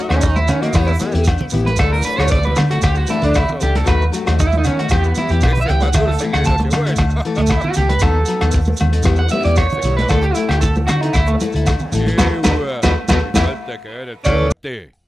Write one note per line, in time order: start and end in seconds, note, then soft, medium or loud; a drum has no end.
0.00 0.10 A3 medium
0.09 0.50 D#2 medium
0.09 0.26 A3 soft
0.09 0.22 C#4 medium
0.09 0.26 D#4 soft
0.09 0.25 F#4 soft
0.09 cross-stick medium
0.09 closed hi-hat soft
0.09 low agogo medium
0.21 0.36 D#4 medium
0.21 kick medium
0.21 closed hi-hat soft
0.21 shekere loud
0.36 0.48 E4 loud
0.36 high conga medium
0.36 shekere soft
0.47 0.69 D#3 medium
0.47 0.62 C#4 medium
0.47 closed hi-hat soft
0.47 high conga medium
0.47 low conga medium
0.47 low agogo medium
0.47 shekere medium
0.61 0.74 A3 soft
0.61 0.74 A#3 medium
0.61 0.74 D#4 soft
0.61 0.74 F#4 soft
0.61 closed hi-hat soft
0.73 0.95 E2 medium
0.73 0.90 E3 medium
0.73 0.87 B3 medium
0.73 0.90 B3 medium
0.73 0.91 E4 medium
0.73 0.91 G4 medium
0.73 kick medium
0.73 cross-stick medium
0.73 closed hi-hat soft
0.73 low agogo medium
0.73 shekere loud
0.87 0.95 E4 medium
0.87 shekere soft
0.99 1.14 E3 medium
0.99 1.14 B3 medium
0.99 1.13 E4 medium
0.99 1.12 G4 medium
0.99 closed hi-hat soft
0.99 high conga medium
0.99 shekere medium
1.12 1.34 E2 medium
1.12 1.30 B3 soft
1.12 1.30 E4 medium
1.12 1.29 G4 medium
1.12 closed hi-hat soft
1.12 shekere soft
1.24 kick medium
1.24 cross-stick medium
1.24 closed hi-hat soft
1.24 low agogo medium
1.24 shekere medium
1.38 low conga medium
1.38 shekere soft
1.50 1.73 A1 medium
1.50 1.68 E3 medium
1.50 1.68 B3 medium
1.50 1.69 E4 medium
1.50 1.69 G4 medium
1.50 closed hi-hat soft
1.50 low conga medium
1.50 shekere medium
1.66 1.79 B4 medium
1.66 closed hi-hat soft
1.66 high conga medium
1.76 2.00 D2 medium
1.76 1.94 E3 medium
1.76 1.95 A3 medium
1.76 1.95 D4 medium
1.76 1.95 A4 medium
1.76 1.92 A4 medium
1.76 kick medium
1.76 cross-stick medium
1.76 closed hi-hat medium
1.76 low agogo medium
1.76 shekere loud
1.93 2.04 A#4 medium
2.02 2.18 E3 medium
2.02 2.18 A3 medium
2.02 2.17 D4 medium
2.02 2.16 A4 medium
2.02 2.19 B4 loud
2.02 closed hi-hat medium
2.02 shekere medium
2.17 2.57 D2 medium
2.17 2.34 A3 soft
2.17 2.34 D4 medium
2.17 2.33 A4 soft
2.17 2.31 C#5 medium
2.17 cross-stick medium
2.17 closed hi-hat soft
2.17 low agogo medium
2.28 2.45 D5 loud
2.28 shekere medium
2.32 kick loud
2.32 closed hi-hat medium
2.43 2.57 B4 medium
2.43 high conga medium
2.43 shekere soft
2.56 2.77 D3 medium
2.56 muted clean electric guitar stroke medium
2.56 cross-stick medium
2.56 closed hi-hat medium
2.56 high conga medium
2.56 low conga medium
2.56 low agogo medium
2.56 shekere medium
2.70 2.87 A3 soft
2.70 2.83 F#4 medium
2.70 2.86 A4 medium
2.70 closed hi-hat medium
2.82 3.04 D2 medium
2.82 2.96 G4 loud
2.82 kick medium
2.82 cross-stick medium
2.82 closed hi-hat medium
2.82 low agogo medium
2.82 shekere medium
2.95 3.09 F#4 medium
2.95 shekere soft
3.07 3.22 E3 medium
3.07 3.22 A3 medium
3.07 3.20 D4 medium
3.07 3.23 E4 medium
3.07 3.19 A4 medium
3.07 closed hi-hat soft
3.07 high conga medium
3.07 shekere medium
3.20 3.43 D2 medium
3.20 3.38 A3 soft
3.20 3.37 D4 soft
3.20 3.36 D4 medium
3.20 3.37 A4 soft
3.20 closed hi-hat soft
3.20 shekere soft
3.34 3.49 E4 medium
3.34 kick medium
3.34 cross-stick medium
3.34 closed hi-hat medium
3.34 low agogo medium
3.34 shekere medium
3.48 muted clean electric guitar stroke medium
3.48 low conga medium
3.48 shekere soft
3.60 3.82 C#2 medium
3.60 3.76 E3 medium
3.60 3.77 A3 medium
3.60 3.77 D4 medium
3.60 3.76 G4 medium
3.60 3.77 A4 medium
3.60 closed hi-hat soft
3.60 low conga medium
3.60 shekere medium
3.75 3.88 A4 medium
3.75 closed hi-hat medium
3.75 high conga medium
3.84 4.08 D#2 loud
3.84 4.02 F#3 medium
3.84 4.02 A3 medium
3.84 4.02 D#4 medium
3.84 4.03 F#4 medium
3.84 kick medium
3.84 cross-stick medium
3.84 closed hi-hat soft
3.84 low agogo medium
3.84 shekere medium
3.89 4.04 B4 medium
4.02 shekere soft
4.12 4.26 F#3 medium
4.12 4.26 A3 medium
4.12 4.25 F#4 medium
4.12 muted steel-string acoustic guitar stroke medium
4.12 closed hi-hat medium
4.12 shekere medium
4.26 4.67 D#2 medium
4.26 4.43 A3 soft
4.26 4.42 D#4 soft
4.26 4.42 F#4 soft
4.26 cross-stick medium
4.26 closed hi-hat soft
4.26 low agogo medium
4.26 shekere soft
4.39 4.48 D#4 medium
4.39 kick medium
4.39 closed hi-hat medium
4.39 shekere medium
4.48 4.56 E4 medium
4.52 high conga medium
4.52 shekere soft
4.57 4.65 D#4 medium
4.64 4.86 D#3 medium
4.64 4.79 C#4 medium
4.64 closed hi-hat medium
4.64 low conga medium
4.64 low agogo medium
4.64 shekere medium
4.77 4.91 A3 soft
4.77 4.91 D#4 soft
4.77 4.90 F#4 soft
4.77 4.91 F#4 medium
4.77 closed hi-hat medium
4.89 5.12 E2 medium
4.89 5.07 E3 medium
4.89 5.07 B3 medium
4.89 5.04 G4 medium
4.89 5.08 G4 medium
4.89 muted steel-string acoustic guitar stroke medium
4.89 kick medium
4.89 cross-stick medium
4.89 closed hi-hat soft
4.89 low agogo medium
4.89 shekere medium
5.04 5.17 B3 soft
5.04 shekere soft
5.15 5.30 E3 medium
5.15 5.31 B3 medium
5.15 5.31 E4 medium
5.15 5.30 G4 medium
5.15 closed hi-hat soft
5.15 high conga medium
5.15 shekere medium
5.29 5.40 E2 medium
5.29 5.47 B3 soft
5.29 5.47 E4 soft
5.29 5.43 G4 medium
5.29 5.46 G4 medium
5.29 closed hi-hat soft
5.29 shekere soft
5.41 5.67 B1 medium
5.41 5.52 G4 medium
5.41 kick medium
5.41 cross-stick medium
5.41 closed hi-hat soft
5.41 low agogo medium
5.41 shekere medium
5.53 5.61 B4 medium
5.57 5.70 E5 medium
5.57 low conga medium
5.68 5.93 C#2 medium
5.68 5.84 E3 medium
5.68 5.85 B3 medium
5.68 5.85 E4 medium
5.68 5.85 G4 medium
5.68 5.83 G5 loud
5.68 closed hi-hat soft
5.68 low conga medium
5.80 5.96 F#5 medium
5.80 closed hi-hat soft
5.80 high conga medium
5.80 shekere soft
5.93 6.15 D2 medium
5.93 6.11 E3 medium
5.93 6.11 A3 medium
5.93 6.11 E4 medium
5.93 6.12 A4 medium
5.93 6.08 E5 medium
5.93 kick medium
5.93 cross-stick medium
5.93 closed hi-hat soft
5.93 low agogo medium
5.93 shekere loud
6.08 6.20 A4 medium
6.19 6.35 E3 medium
6.19 muted clean electric guitar stroke loud
6.19 closed hi-hat medium
6.19 shekere medium
6.23 6.35 A3 medium
6.23 6.35 E4 medium
6.23 6.35 A4 medium
6.33 6.74 D2 medium
6.33 6.51 E4 soft
6.33 6.50 A4 medium
6.33 6.46 F#5 loud
6.33 cross-stick medium
6.33 closed hi-hat soft
6.33 low agogo medium
6.44 6.60 A5 medium
6.44 kick medium
6.44 closed hi-hat medium
6.44 shekere loud
6.58 muted clean electric guitar stroke medium
6.58 high conga medium
6.58 shekere soft
6.71 6.93 D3 medium
6.71 cross-stick medium
6.71 closed hi-hat medium
6.71 high conga medium
6.71 low conga medium
6.71 low agogo medium
6.71 shekere medium
6.86 7.02 A3 soft
6.86 7.02 E4 soft
6.86 7.01 A4 medium
6.86 closed hi-hat medium
6.96 7.19 D2 loud
6.96 kick medium
6.96 cross-stick medium
6.96 closed hi-hat soft
6.96 low agogo medium
6.96 shekere loud
7.10 shekere soft
7.25 7.38 E3 medium
7.25 7.38 A3 medium
7.25 7.39 E4 medium
7.25 7.37 A4 medium
7.25 closed hi-hat soft
7.35 7.58 D2 medium
7.35 7.50 A3 medium
7.35 7.53 A4 soft
7.35 closed hi-hat soft
7.35 shekere soft
7.40 7.54 A3 soft
7.47 cross-stick medium
7.47 closed hi-hat medium
7.47 low agogo medium
7.47 shekere medium
7.51 7.64 E4 medium
7.51 kick medium
7.61 7.76 F#4 medium
7.61 low conga medium
7.61 shekere soft
7.74 7.97 C#2 medium
7.74 7.92 E3 medium
7.74 7.93 A3 medium
7.74 7.93 E4 medium
7.74 7.90 G4 medium
7.74 7.93 A4 medium
7.74 closed hi-hat medium
7.74 low conga medium
7.74 shekere medium
7.89 8.02 B4 loud
7.89 closed hi-hat medium
7.89 high conga medium
7.99 8.23 D#2 medium
7.99 8.18 F#3 medium
7.99 8.18 B3 medium
7.99 8.19 D#4 medium
7.99 8.54 A4 medium
7.99 8.19 A4 medium
7.99 kick medium
7.99 cross-stick medium
7.99 closed hi-hat medium
7.99 low agogo medium
7.99 shekere loud
8.26 8.41 F#3 medium
8.26 8.42 B3 medium
8.26 8.42 D#4 medium
8.26 8.40 A4 medium
8.26 closed hi-hat medium
8.26 shekere medium
8.41 8.71 D#2 medium
8.41 8.58 B3 soft
8.41 8.58 D#4 soft
8.41 8.57 A4 soft
8.41 cross-stick medium
8.41 closed hi-hat soft
8.41 low agogo medium
8.51 kick medium
8.51 closed hi-hat medium
8.51 shekere medium
8.65 high conga medium
8.65 shekere soft
8.77 9.00 D#2 medium
8.77 closed hi-hat medium
8.77 low agogo medium
8.77 shekere medium
8.81 high conga medium
8.81 low conga medium
8.92 9.04 D#4 soft
8.92 9.04 A4 medium
8.92 closed hi-hat medium
9.03 9.26 E2 loud
9.03 9.21 G3 medium
9.03 9.21 B3 medium
9.03 9.21 E4 medium
9.03 9.21 G4 medium
9.03 kick medium
9.03 cross-stick medium
9.03 closed hi-hat soft
9.03 low agogo medium
9.03 shekere medium
9.16 9.31 F#5 medium
9.16 shekere soft
9.29 9.45 G3 medium
9.29 9.44 B3 medium
9.29 9.43 E4 medium
9.29 9.43 G4 medium
9.29 9.44 E5 loud
9.29 closed hi-hat soft
9.29 shekere medium
9.33 high conga medium
9.43 9.65 E2 medium
9.43 9.61 B3 soft
9.43 9.60 E4 soft
9.43 9.60 G4 medium
9.43 9.57 D5 loud
9.43 closed hi-hat medium
9.43 shekere soft
9.56 9.94 C#5 medium
9.56 kick medium
9.56 cross-stick medium
9.56 closed hi-hat medium
9.56 low agogo medium
9.56 shekere medium
9.70 low conga medium
9.70 shekere soft
9.82 10.04 B1 medium
9.82 10.00 G3 medium
9.82 10.00 B3 medium
9.82 10.01 E4 medium
9.82 10.01 G4 medium
9.82 closed hi-hat soft
9.82 low conga medium
9.82 shekere medium
9.97 10.09 B4 medium
9.97 closed hi-hat soft
9.97 high conga medium
10.08 10.31 D2 loud
10.08 10.26 A3 medium
10.08 10.26 E4 medium
10.08 10.23 A4 medium
10.08 10.27 A4 medium
10.08 kick medium
10.08 cross-stick medium
10.08 closed hi-hat soft
10.08 low agogo medium
10.08 shekere medium
10.22 10.34 G4 medium
10.34 10.49 A3 medium
10.34 10.48 E4 medium
10.34 10.50 E4 medium
10.34 10.49 A4 medium
10.34 closed hi-hat medium
10.34 shekere medium
10.48 10.88 D2 medium
10.48 10.66 E4 soft
10.48 10.61 G4 medium
10.48 10.65 A4 medium
10.48 cross-stick medium
10.48 closed hi-hat soft
10.48 low agogo medium
10.61 10.74 A4 medium
10.61 kick medium
10.61 closed hi-hat soft
10.61 shekere medium
10.75 high conga medium
10.75 shekere soft
10.87 11.08 D3 medium
10.87 11.01 F#4 medium
10.87 cross-stick medium
10.87 closed hi-hat medium
10.87 high conga medium
10.87 low conga medium
10.87 low agogo medium
10.87 shekere medium
11.01 11.13 D#4 medium
11.01 11.18 E4 soft
11.01 11.17 A4 medium
11.01 closed hi-hat medium
11.13 11.35 D2 loud
11.13 11.27 E4 loud
11.13 kick medium
11.13 cross-stick medium
11.13 closed hi-hat medium
11.13 low agogo medium
11.13 shekere medium
11.27 11.35 A3 medium
11.27 shekere soft
11.40 11.53 A3 medium
11.40 11.54 E4 medium
11.40 11.53 A4 medium
11.40 closed hi-hat soft
11.40 high conga medium
11.40 shekere medium
11.52 11.74 D2 medium
11.52 11.70 E4 medium
11.52 11.69 A4 medium
11.52 closed hi-hat soft
11.52 shekere soft
11.66 kick medium
11.66 cross-stick medium
11.66 closed hi-hat medium
11.66 low agogo medium
11.66 shekere medium
11.79 low conga medium
11.79 shekere soft
11.92 12.12 A1 medium
11.92 12.08 A3 medium
11.92 12.08 E4 medium
11.92 12.09 A4 medium
11.92 closed hi-hat medium
11.92 low conga medium
11.92 shekere medium
12.07 closed hi-hat medium
12.07 high conga medium
12.18 12.28 D#2 loud
12.18 12.26 B3 medium
12.18 12.26 D#4 medium
12.18 12.26 F#4 medium
12.18 12.26 A4 medium
12.18 12.26 B4 medium
12.18 kick medium
12.18 snare medium
12.18 high conga loud
12.18 low agogo loud
12.18 shekere medium
12.43 12.54 D#2 loud
12.43 12.52 B3 loud
12.43 12.52 D#4 loud
12.43 12.52 F#4 medium
12.43 12.53 F#4 medium
12.43 12.53 A4 medium
12.43 12.53 B4 loud
12.43 kick medium
12.43 snare medium
12.43 high conga medium
12.43 low agogo medium
12.43 shekere loud
12.83 12.93 D#2 loud
12.83 12.91 B3 medium
12.83 12.91 D#4 medium
12.83 12.91 F#4 loud
12.83 12.91 A4 loud
12.83 12.91 B4 loud
12.83 kick medium
12.83 snare medium
12.83 high conga loud
12.83 low agogo loud
12.83 shekere loud
13.08 13.19 D#2 loud
13.08 13.17 B3 medium
13.08 13.17 D#4 medium
13.08 13.17 F#4 medium
13.08 13.18 A4 medium
13.08 13.17 B4 loud
13.08 kick medium
13.08 snare medium
13.08 high conga loud
13.08 low agogo loud
13.08 shekere medium
13.34 13.45 E2 loud
13.34 13.43 B3 medium
13.34 13.43 E4 medium
13.34 13.43 G4 medium
13.34 13.43 G4 loud
13.34 13.43 B4 medium
13.34 kick medium
13.34 snare medium
13.34 high conga loud
13.34 low agogo loud
13.34 shekere loud
14.24 14.53 D2 medium
14.24 14.41 A3 medium
14.24 14.53 A3 medium
14.24 14.53 C#4 medium
14.24 14.42 E4 medium
14.24 14.42 A4 medium
14.24 14.50 D5 medium
14.24 kick medium
14.24 cross-stick medium
14.24 low agogo medium
14.24 shekere medium
14.39 low conga medium